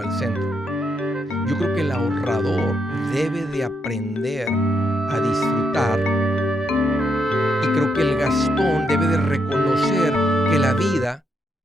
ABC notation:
X:1
M:7/8
L:1/16
Q:1/4=95
K:Gdor
V:1 name="Oboe"
e d c B d e d c B c d c B A | G8- G2 z4 | e8 d6- | d2 c6 d2 e2 g2 |
f2 z2 e4 d4 c2 |]
V:2 name="Clarinet"
z12 z2 | z12 z2 | G12- G2 | A12 z2 |
A12- A2 |]
V:3 name="Marimba"
B,2 G2 D2 G2 B,2 G2 D2 | G2 B,4 z2 G2 B,2 G2 | B,4 G2 B,2 B2 B,2 G2 | C4 G2 C2 G2 C2 G2 |
B,4 G2 B,2 B,2 B,2 G2 |]
V:4 name="Cello" clef=bass
G,,4 D,4 G,,6 | G,,4 D,4 z6 | G,,4 D,4 G,,6 | D,,4 A,,4 D,,6 |
G,,4 D,4 G,,6 |]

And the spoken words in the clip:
al centro. Yo creo que el ahorrador debe de aprender a disfrutar y creo que el gastón debe de reconocer que la vida